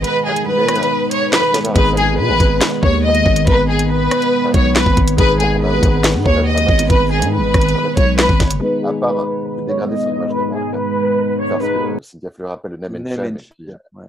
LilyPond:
<<
  \new Staff \with { instrumentName = "Violin section" } { \time 4/4 \key gis \minor \tempo 4 = 140 b'8 gis'8 b'4. cis''8 b'8 r8 | b'8 gis'8 b'4 r8 cis''8 dis''4 | b'8 gis'8 b'4. cis''8 b'8 r8 | b'8 gis'8 b'4 r8 cis''8 dis''4 |
b'8 gis'8 b'4. cis''8 b'8 r8 | b'8 gis'8 b'4 r8 cis''8 dis''4 | b'8 gis'8 b'4. cis''8 b'8 r8 | }
  \new Staff \with { instrumentName = "Grand piano" } { \time 4/4 \key gis \minor <gis b dis' gis'>1 | <gis b dis' gis'>1~ | <gis b dis' gis'>1 | <gis b dis' gis'>1~ |
<gis b dis' gis'>1 | <gis b dis'>1~ | <gis b dis'>2. <gis b dis'>4 | }
  \new Staff \with { instrumentName = "Ambient pad" } { \clef bass \time 4/4 \key gis \minor << { b1 | b1~ | b1~ | b1~ |
b1 | <gis, dis'>1~ | <gis, dis'>1 | } \\ { <dis gis>1~ | <dis gis>1~ | <dis gis>1 | <dis gis>1~ |
<dis gis>1 | <gis b>1~ | <gis b>1 | } >> }
  \new Staff \with { instrumentName = "808-style bass" } { \clef bass \time 4/4 \key gis \minor r1 | gis,,4 b,16 gis,,16 gis,,8 r8 dis,4 gis,,8 | gis,,4. r4 b,,8. gis,,16 gis,,8 | gis,,4. gis,,8. gis,16 dis,4 gis,,8 |
gis,,8. gis,16. gis,,16. gis,,8 r8 b,,8. gis,,8 fis,,16 | r1 | r1 | }
  \new DrumStaff \with { instrumentName = "Drums" } \drummode { \time 4/4 hh8. hh16 \tuplet 3/2 { r16 r16 r16 <hh ss>16 hh16 hh16 } r8 hh8 <hc sn>8 <hh sn>16 hh16 | <hh bd>8 hh8 r8 <hh bd>8 <hc hh sn>8 bd8 r16 hh16 bd16 hh16 | <hh bd>8. hh16 r8 <hh ss>16 hh16 r8 <hh bd>8 <hc sn>16 bd16 <hh bd>16 hh16 | <hh bd>8 hh8 r8 <hh bd>8 <hc hh sn>8 bd8 r16 hh16 bd16 hh16 |
<hh bd>8. hh16 \tuplet 3/2 { r16 r16 r16 <hh bd ss>16 hh16 hh16 } r8 <hh bd>8 <hc sn>16 bd16 <hh bd sn>16 hh16 | r4 r4 r4 r4 | r4 r4 r4 r4 | }
>>